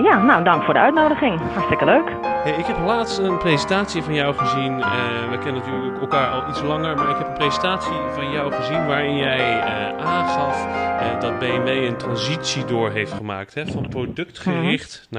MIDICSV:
0, 0, Header, 1, 2, 480
1, 0, Start_track
1, 0, Key_signature, -3, "minor"
1, 0, Tempo, 423729
1, 1118, Time_signature, 3, 2, 24, 8
1, 4484, Tempo, 433839
1, 8804, Tempo, 444774
1, 11684, Tempo, 473186
1, 12164, Tempo, 511509
1, 13124, Tempo, 535714
1, 14165, End_track
2, 0, Start_track
2, 0, Title_t, "Grand piano"
2, 0, Program_c, 0, 0
2, 0, Control_c, 0, 64, 127
2, 0, Note_on_c, 0, 46, 59
2, 0, Note_on_c, 0, 79, 71
2, 0, Note_on_c, 0, 87, 89
2, 115, Note_off_c, 0, 79, 0
2, 138, Note_on_c, 0, 86, 90
2, 140, Note_off_c, 0, 46, 0
2, 141, Note_off_c, 0, 87, 0
2, 151, Note_on_c, 0, 77, 67
2, 165, Note_on_c, 0, 58, 50
2, 171, Note_on_c, 0, 63, 55
2, 590, Note_off_c, 0, 58, 0
2, 593, Note_off_c, 0, 63, 0
2, 595, Note_off_c, 0, 77, 0
2, 601, Note_on_c, 0, 84, 84
2, 615, Note_on_c, 0, 75, 58
2, 622, Note_off_c, 0, 86, 0
2, 630, Note_on_c, 0, 55, 46
2, 632, Note_on_c, 0, 58, 42
2, 636, Note_on_c, 0, 63, 48
2, 642, Control_c, 0, 64, 0
2, 1072, Note_off_c, 0, 55, 0
2, 1073, Note_off_c, 0, 58, 0
2, 1075, Note_off_c, 0, 63, 0
2, 1075, Note_off_c, 0, 75, 0
2, 1090, Note_on_c, 0, 82, 92
2, 1103, Note_off_c, 0, 84, 0
2, 1106, Note_on_c, 0, 74, 71
2, 1115, Note_on_c, 0, 38, 64
2, 1337, Control_c, 0, 64, 127
2, 1568, Note_off_c, 0, 38, 0
2, 1589, Note_on_c, 0, 58, 50
2, 1593, Note_on_c, 0, 65, 56
2, 1770, Note_off_c, 0, 74, 0
2, 1801, Note_on_c, 0, 84, 93
2, 1807, Note_off_c, 0, 82, 0
2, 1814, Note_on_c, 0, 75, 68
2, 2023, Note_off_c, 0, 58, 0
2, 2025, Note_off_c, 0, 65, 0
2, 2040, Note_on_c, 0, 82, 85
2, 2045, Note_off_c, 0, 75, 0
2, 2053, Note_on_c, 0, 74, 65
2, 2056, Note_off_c, 0, 84, 0
2, 2066, Note_on_c, 0, 56, 45
2, 2072, Note_on_c, 0, 58, 48
2, 2077, Control_c, 0, 64, 0
2, 2079, Note_on_c, 0, 65, 50
2, 2504, Note_off_c, 0, 56, 0
2, 2507, Note_off_c, 0, 58, 0
2, 2508, Note_off_c, 0, 74, 0
2, 2510, Note_off_c, 0, 65, 0
2, 2531, Note_on_c, 0, 80, 92
2, 2536, Note_off_c, 0, 82, 0
2, 2548, Note_on_c, 0, 72, 71
2, 2559, Note_on_c, 0, 39, 65
2, 2732, Control_c, 0, 64, 127
2, 2992, Note_off_c, 0, 72, 0
2, 3000, Note_on_c, 0, 79, 82
2, 3013, Note_on_c, 0, 70, 67
2, 3018, Note_off_c, 0, 39, 0
2, 3018, Note_off_c, 0, 80, 0
2, 3028, Note_on_c, 0, 58, 49
2, 3031, Note_on_c, 0, 67, 54
2, 3471, Note_off_c, 0, 58, 0
2, 3472, Note_off_c, 0, 67, 0
2, 3474, Note_off_c, 0, 70, 0
2, 3502, Note_off_c, 0, 79, 0
2, 3517, Note_on_c, 0, 55, 47
2, 3518, Note_on_c, 0, 58, 44
2, 3525, Control_c, 0, 64, 0
2, 3525, Note_on_c, 0, 67, 55
2, 3732, Note_on_c, 0, 84, 83
2, 3746, Note_on_c, 0, 75, 63
2, 3953, Note_off_c, 0, 55, 0
2, 3954, Note_off_c, 0, 58, 0
2, 3957, Note_off_c, 0, 67, 0
2, 3973, Note_on_c, 0, 83, 78
2, 3975, Note_off_c, 0, 75, 0
2, 3985, Note_off_c, 0, 84, 0
2, 3985, Note_on_c, 0, 74, 57
2, 3996, Note_on_c, 0, 38, 67
2, 4198, Control_c, 0, 64, 127
2, 4470, Note_off_c, 0, 38, 0
2, 4486, Note_on_c, 0, 59, 57
2, 4491, Note_on_c, 0, 67, 57
2, 4929, Note_off_c, 0, 74, 0
2, 4935, Note_off_c, 0, 59, 0
2, 4938, Note_off_c, 0, 67, 0
2, 4955, Note_on_c, 0, 86, 96
2, 4966, Note_on_c, 0, 77, 76
2, 4967, Note_off_c, 0, 83, 0
2, 4980, Note_on_c, 0, 55, 49
2, 4984, Note_on_c, 0, 59, 51
2, 4990, Control_c, 0, 64, 0
2, 4990, Note_on_c, 0, 67, 55
2, 5420, Note_off_c, 0, 55, 0
2, 5422, Note_off_c, 0, 59, 0
2, 5423, Note_off_c, 0, 77, 0
2, 5425, Note_off_c, 0, 67, 0
2, 5439, Note_on_c, 0, 89, 103
2, 5448, Note_on_c, 0, 83, 91
2, 5452, Note_off_c, 0, 86, 0
2, 5463, Note_on_c, 0, 43, 76
2, 5713, Control_c, 0, 64, 127
2, 5925, Note_off_c, 0, 43, 0
2, 5944, Note_on_c, 0, 59, 55
2, 5946, Note_on_c, 0, 67, 60
2, 6384, Note_off_c, 0, 59, 0
2, 6385, Note_off_c, 0, 67, 0
2, 6429, Note_on_c, 0, 55, 53
2, 6434, Control_c, 0, 64, 0
2, 6436, Note_on_c, 0, 67, 56
2, 6437, Note_on_c, 0, 59, 48
2, 6841, Note_off_c, 0, 83, 0
2, 6850, Note_off_c, 0, 55, 0
2, 6854, Note_off_c, 0, 59, 0
2, 6854, Note_off_c, 0, 67, 0
2, 6870, Note_on_c, 0, 87, 111
2, 6881, Note_off_c, 0, 89, 0
2, 6881, Note_on_c, 0, 79, 88
2, 6895, Note_on_c, 0, 39, 72
2, 7091, Control_c, 0, 64, 127
2, 7344, Note_off_c, 0, 39, 0
2, 7361, Note_on_c, 0, 60, 57
2, 7365, Note_on_c, 0, 63, 65
2, 7802, Note_off_c, 0, 79, 0
2, 7809, Note_off_c, 0, 60, 0
2, 7811, Note_off_c, 0, 63, 0
2, 7827, Note_on_c, 0, 86, 100
2, 7840, Note_off_c, 0, 87, 0
2, 7841, Note_on_c, 0, 77, 69
2, 7854, Note_on_c, 0, 55, 52
2, 7857, Note_on_c, 0, 60, 56
2, 7860, Control_c, 0, 64, 0
2, 7861, Note_on_c, 0, 63, 59
2, 8292, Note_off_c, 0, 55, 0
2, 8294, Note_off_c, 0, 60, 0
2, 8296, Note_off_c, 0, 63, 0
2, 8296, Note_off_c, 0, 77, 0
2, 8307, Note_on_c, 0, 84, 109
2, 8323, Note_off_c, 0, 86, 0
2, 8323, Note_on_c, 0, 75, 78
2, 8336, Note_on_c, 0, 39, 76
2, 8529, Control_c, 0, 64, 127
2, 8763, Note_off_c, 0, 84, 0
2, 8764, Note_off_c, 0, 75, 0
2, 8779, Note_on_c, 0, 84, 95
2, 8790, Note_off_c, 0, 39, 0
2, 8791, Note_on_c, 0, 75, 72
2, 8805, Note_on_c, 0, 60, 61
2, 8813, Note_on_c, 0, 63, 65
2, 9255, Note_off_c, 0, 60, 0
2, 9256, Note_off_c, 0, 75, 0
2, 9259, Note_off_c, 0, 63, 0
2, 9285, Note_off_c, 0, 84, 0
2, 9292, Note_on_c, 0, 55, 50
2, 9297, Note_on_c, 0, 60, 51
2, 9303, Note_on_c, 0, 63, 51
2, 9310, Control_c, 0, 64, 0
2, 9513, Note_on_c, 0, 75, 89
2, 9525, Note_on_c, 0, 67, 77
2, 9731, Note_off_c, 0, 55, 0
2, 9734, Note_off_c, 0, 60, 0
2, 9737, Note_off_c, 0, 63, 0
2, 9746, Note_off_c, 0, 67, 0
2, 9749, Note_on_c, 0, 76, 102
2, 9762, Note_off_c, 0, 75, 0
2, 9762, Note_on_c, 0, 67, 75
2, 9773, Note_on_c, 0, 40, 74
2, 9962, Control_c, 0, 64, 127
2, 10225, Note_off_c, 0, 40, 0
2, 10240, Note_on_c, 0, 58, 56
2, 10243, Note_on_c, 0, 60, 55
2, 10434, Note_off_c, 0, 67, 0
2, 10452, Note_on_c, 0, 77, 100
2, 10465, Note_on_c, 0, 68, 68
2, 10471, Note_off_c, 0, 76, 0
2, 10684, Note_off_c, 0, 58, 0
2, 10685, Note_off_c, 0, 60, 0
2, 10700, Note_off_c, 0, 68, 0
2, 10700, Note_on_c, 0, 79, 92
2, 10710, Note_on_c, 0, 70, 70
2, 10711, Note_off_c, 0, 77, 0
2, 10724, Note_on_c, 0, 55, 47
2, 10729, Note_on_c, 0, 58, 52
2, 10733, Note_on_c, 0, 60, 53
2, 10742, Control_c, 0, 64, 0
2, 11162, Note_off_c, 0, 55, 0
2, 11164, Note_off_c, 0, 58, 0
2, 11164, Note_off_c, 0, 70, 0
2, 11166, Note_off_c, 0, 60, 0
2, 11176, Note_on_c, 0, 84, 107
2, 11189, Note_on_c, 0, 77, 91
2, 11193, Note_off_c, 0, 79, 0
2, 11201, Note_on_c, 0, 41, 63
2, 11396, Control_c, 0, 64, 127
2, 11410, Note_on_c, 0, 80, 91
2, 11418, Note_off_c, 0, 77, 0
2, 11423, Note_on_c, 0, 72, 69
2, 11428, Note_off_c, 0, 84, 0
2, 11650, Note_on_c, 0, 79, 94
2, 11656, Note_off_c, 0, 72, 0
2, 11666, Note_on_c, 0, 70, 71
2, 11667, Note_off_c, 0, 41, 0
2, 11667, Note_off_c, 0, 80, 0
2, 11678, Note_on_c, 0, 56, 54
2, 11682, Note_on_c, 0, 60, 60
2, 11892, Note_off_c, 0, 70, 0
2, 11896, Note_on_c, 0, 77, 99
2, 11902, Note_off_c, 0, 79, 0
2, 11909, Note_on_c, 0, 68, 72
2, 12121, Note_off_c, 0, 56, 0
2, 12123, Note_off_c, 0, 60, 0
2, 12142, Note_on_c, 0, 75, 84
2, 12143, Note_off_c, 0, 68, 0
2, 12152, Note_on_c, 0, 67, 66
2, 12154, Note_off_c, 0, 77, 0
2, 12164, Note_on_c, 0, 43, 64
2, 12165, Note_on_c, 0, 53, 42
2, 12170, Note_on_c, 0, 55, 43
2, 12175, Note_on_c, 0, 59, 43
2, 12177, Control_c, 0, 64, 0
2, 12372, Control_c, 0, 64, 127
2, 12379, Note_off_c, 0, 67, 0
2, 12382, Note_on_c, 0, 74, 76
2, 12391, Note_off_c, 0, 75, 0
2, 12392, Note_on_c, 0, 65, 62
2, 12604, Note_off_c, 0, 53, 0
2, 12607, Note_off_c, 0, 55, 0
2, 12609, Note_off_c, 0, 59, 0
2, 12619, Note_off_c, 0, 65, 0
2, 12619, Note_on_c, 0, 72, 83
2, 12627, Note_off_c, 0, 43, 0
2, 12630, Note_on_c, 0, 63, 62
2, 12632, Note_off_c, 0, 74, 0
2, 12644, Note_on_c, 0, 36, 63
2, 12650, Control_c, 0, 64, 0
2, 12842, Control_c, 0, 64, 127
2, 13111, Note_off_c, 0, 36, 0
2, 13128, Note_on_c, 0, 55, 50
2, 13131, Note_on_c, 0, 60, 58
2, 13579, Note_off_c, 0, 55, 0
2, 13581, Note_off_c, 0, 60, 0
2, 13618, Note_on_c, 0, 51, 45
2, 13622, Note_on_c, 0, 55, 43
2, 13626, Note_on_c, 0, 60, 45
2, 13631, Control_c, 0, 64, 0
2, 14057, Note_off_c, 0, 51, 0
2, 14059, Note_off_c, 0, 55, 0
2, 14061, Note_off_c, 0, 60, 0
2, 14097, Note_on_c, 0, 43, 59
2, 14165, Note_off_c, 0, 43, 0
2, 14165, Note_off_c, 0, 63, 0
2, 14165, Note_off_c, 0, 72, 0
2, 14165, End_track
0, 0, End_of_file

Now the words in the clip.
Ja, nou dank voor de uitnodiging. Hartstikke leuk. Hey, ik heb laatst een presentatie van jou gezien. Uh, we kennen natuurlijk elkaar al iets langer, maar ik heb een presentatie van jou gezien waarin jij uh, aangaf uh, dat BMW een transitie door heeft gemaakt, hè, van productgericht mm-hmm.